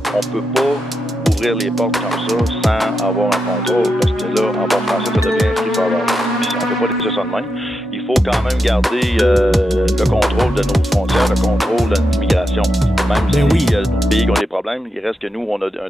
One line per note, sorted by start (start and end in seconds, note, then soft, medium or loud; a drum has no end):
0.00 6.74 B3 medium
0.00 6.74 D4 medium
0.00 6.74 C#5 medium
0.00 riser medium
0.06 clap medium
0.06 closed hi-hat soft
0.06 mid tom soft
0.22 closed hi-hat medium
0.57 clap loud
0.57 closed hi-hat medium
0.92 closed hi-hat medium
1.09 closed hi-hat soft
1.26 kick loud
1.26 closed hi-hat medium
1.32 closed hi-hat medium
1.37 closed hi-hat soft
1.43 closed hi-hat soft
1.60 closed hi-hat medium
1.78 closed hi-hat soft
1.78 mid tom medium
1.95 clap loud
1.95 closed hi-hat medium
2.12 clap medium
2.29 closed hi-hat medium
2.39 kick medium
2.46 closed hi-hat soft
2.64 kick loud
2.64 closed hi-hat medium
2.81 clap medium
2.81 closed hi-hat soft
2.81 mid tom soft
2.98 closed hi-hat medium
3.33 clap loud
3.33 closed hi-hat medium
3.66 4.16 F#4 loud
3.66 closed hi-hat medium
3.85 closed hi-hat soft
4.02 kick loud
4.02 closed hi-hat medium
4.19 closed hi-hat soft
4.37 closed hi-hat medium
4.54 mid tom medium
4.71 clap loud
4.71 closed hi-hat medium
4.88 clap medium
5.06 closed hi-hat medium
5.15 kick medium
5.22 5.29 A4 medium
5.22 closed hi-hat soft
5.32 5.37 A4 medium
5.40 kick loud
5.40 closed hi-hat medium
5.57 clap medium
5.57 closed hi-hat soft
5.57 mid tom soft
5.74 closed hi-hat medium
6.09 clap loud
6.09 closed hi-hat medium
6.12 clap medium
6.15 clap medium
6.18 clap medium
6.20 clap soft
6.23 clap soft
6.43 closed hi-hat medium
6.61 closed hi-hat soft
8.16 8.84 B1 loud
8.16 14.41 B3 medium
8.16 14.41 D4 medium
8.16 10.91 C#5 medium
8.16 kick loud
8.16 closed hi-hat medium
8.33 clap medium
8.33 closed hi-hat soft
8.33 mid tom soft
8.50 closed hi-hat medium
8.60 open hi-hat medium
8.68 closed hi-hat soft
8.85 clap loud
8.85 closed hi-hat medium
9.02 9.35 D2 loud
9.02 kick medium
9.02 open hi-hat medium
9.19 9.68 F#4 medium
9.19 closed hi-hat medium
9.36 10.04 B1 loud
9.36 closed hi-hat soft
9.54 kick loud
9.54 closed hi-hat medium
9.71 closed hi-hat soft
9.88 closed hi-hat medium
9.98 open hi-hat medium
10.05 10.39 B1 loud
10.05 closed hi-hat soft
10.05 mid tom medium
10.23 clap loud
10.23 closed hi-hat medium
10.40 10.73 F#1 loud
10.40 kick medium
10.40 clap medium
10.57 closed hi-hat soft
10.63 closed hi-hat soft
10.69 closed hi-hat medium
10.75 kick loud
10.75 closed hi-hat soft
10.84 open hi-hat medium
10.92 11.60 B1 medium
10.92 13.67 E5 medium
10.92 kick loud
10.92 closed hi-hat medium
11.10 clap soft
11.10 closed hi-hat soft
11.10 mid tom soft
11.13 clap soft
11.15 clap soft
11.19 clap soft
11.21 clap medium
11.24 clap medium
11.24 closed hi-hat medium
11.36 open hi-hat medium
11.44 closed hi-hat soft
11.61 clap loud
11.61 closed hi-hat medium
11.78 12.11 D2 loud
11.78 kick medium
11.78 open hi-hat medium
11.95 closed hi-hat medium
12.12 12.80 B1 medium
12.12 closed hi-hat soft
12.30 kick loud
12.30 closed hi-hat medium
12.47 closed hi-hat soft
12.64 closed hi-hat medium
12.74 open hi-hat medium
12.81 13.49 B1 loud
12.81 closed hi-hat soft
12.81 mid tom medium
12.98 clap loud
12.98 closed hi-hat medium
13.16 kick medium
13.16 clap medium
13.33 closed hi-hat medium
13.50 13.66 B1 medium
13.50 kick loud
13.50 closed hi-hat soft
13.60 open hi-hat medium
13.67 14.35 B1 loud
13.67 14.41 C#5 medium
13.67 kick loud
13.67 closed hi-hat medium
13.85 closed hi-hat soft
13.85 mid tom soft
14.02 closed hi-hat medium
14.11 open hi-hat medium
14.19 closed hi-hat soft
14.36 clap loud
14.36 closed hi-hat medium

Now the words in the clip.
On peut pas ouvrir les portes comme ça sans avoir un contrôle, parce que là, en bon français, ça devient free for all. Puis on peut pas laisser ça de même. Il faut quand même garder euh, le contrôle de nos frontières, le contrôle de notre immigration. Même Ben s'il oui. y a d'autres pays qui ont des problèmes, il reste que nous, on a un